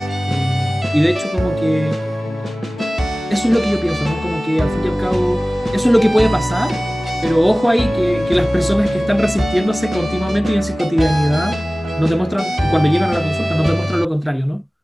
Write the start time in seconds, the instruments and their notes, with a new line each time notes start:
Already playing: steel-string acoustic guitar G2 D3 G3 B3 D4 G4, upright bass G2, string section D3 B3 G4, grand piano D4 G4 B4 D5
0.09 fiddle F#5
0.29 steel-string acoustic guitar G3 B3 D4 G4, snare, closed hi-hat
0.63 steel-string acoustic guitar G3 B3 D4 G4
0.82 steel-string acoustic guitar G3 B3 D4 G4, fiddle E5, snare, closed hi-hat
1.16 steel-string acoustic guitar G3 B3 D4 G4, fiddle D5
1.34 steel-string acoustic guitar A2 E3 A3 C#4 A4, upright bass A2, string section A3 E4, fiddle C#5, kick, closed hi-hat
1.38 string section C#3, grand piano C#4 E4 A4 C#5
1.89 steel-string acoustic guitar E3 A3 C#4 A4, snare, closed hi-hat
2.23 steel-string acoustic guitar A3 C#4 A4
2.43 steel-string acoustic guitar E3 A3 C#4 A4, snare
2.63 snare
2.77 steel-string acoustic guitar A3 C#4 A4, fiddle E5, snare
2.97 upright bass D2, steel-string acoustic guitar D3 F#3 A3 D4 F#4, string section D3 A3 F#4, grand piano D4 F#4 A4 D5, fiddle F#5, kick, crash
3.32 fiddle F#5
3.51 steel-string acoustic guitar F#3 A3 D4 F#4, fiddle D5, snare, closed hi-hat
3.87 fiddle D5
4.05 steel-string acoustic guitar F#3 A3 D4 F#4, fiddle A4, snare, closed hi-hat
4.58 upright bass G1, steel-string acoustic guitar G2 D3 G3 B3 D4 G4, string section B3 G4, grand piano D4 G4 B4 D5, fiddle B4, kick, closed hi-hat
5.10 upright bass G1, steel-string acoustic guitar G3 B3 D4 G4, snare, closed hi-hat
5.64 upright bass A1, steel-string acoustic guitar G3 B3 D4 G4, snare, closed hi-hat
5.98 fiddle G5
6.17 upright bass B1, steel-string acoustic guitar B2 F#3 B3 D4 F#4, grand piano D4 F#4 B4 D5, string section F#4, fiddle B5, kick, closed hi-hat
6.51 fiddle B5
6.70 steel-string acoustic guitar F#3 B3 D4 F#4, fiddle F#5, snare, closed hi-hat
7.05 fiddle F#5
7.23 steel-string acoustic guitar F#3 B3 D4 F#4, grand piano D4 F#4 B4 D5, fiddle B4, snare, closed hi-hat
7.58 steel-string acoustic guitar B3 D4 F#4
7.77 upright bass A1, steel-string acoustic guitar A2 E3 A3 C#4 E4, string section C#3 A3 E4, grand piano C#4 E4 A4 C#5, fiddle C#5, kick, closed hi-hat
8.31 upright bass B1, steel-string acoustic guitar E3 A3 C#4 E4, snare, closed hi-hat
8.84 upright bass C#2, steel-string acoustic guitar E3 A3 C#4 E4, snare, closed hi-hat
9.18 fiddle E5
9.37 upright bass D2, steel-string acoustic guitar D3 A3 D4 F#4, string section D3 F#4, grand piano D4 F#4 A4 D5, fiddle F#5, kick, closed hi-hat
9.74 fiddle F#5
9.90 steel-string acoustic guitar D3 A3 D4 F#4, snare, closed hi-hat
9.95 fiddle D5
10.25 steel-string acoustic guitar A3 D4 F#4, fiddle D5
10.44 steel-string acoustic guitar D3 A3 D4 F#4, grand piano D4 F#4 A4 D5, snare, closed hi-hat
10.79 steel-string acoustic guitar A3 D4 F#4, fiddle F#5
10.97 steel-string acoustic guitar E2 B2 E3 G#3 B3 G#4, upright bass E2, string section E3 B3 G#4, grand piano E4 G#4 B4 E5, fiddle G#5, kick, closed hi-hat
11.32 fiddle G#5
11.50 steel-string acoustic guitar E3 G#3 B3 G#4, fiddle E5, snare, closed hi-hat
11.84 grand piano E4 G#4 B4 E5, fiddle E5
12.05 steel-string acoustic guitar E3 G#3 B3 G#4, snare, closed hi-hat
12.38 steel-string acoustic guitar E3 G#3 B3 G#4, fiddle F#5
12.58 steel-string acoustic guitar G2 D3 G3 B3 D4 G4, upright bass G2, string section D3 G4, grand piano D4 G4 B4 D5, fiddle G5, kick, closed hi-hat
12.92 fiddle G5
13.11 upright bass F#2, steel-string acoustic guitar B3 D4 G4, fiddle E5, snare, closed hi-hat
13.65 upright bass G2, steel-string acoustic guitar G3 B3 D4 G4, fiddle D5, snare, closed hi-hat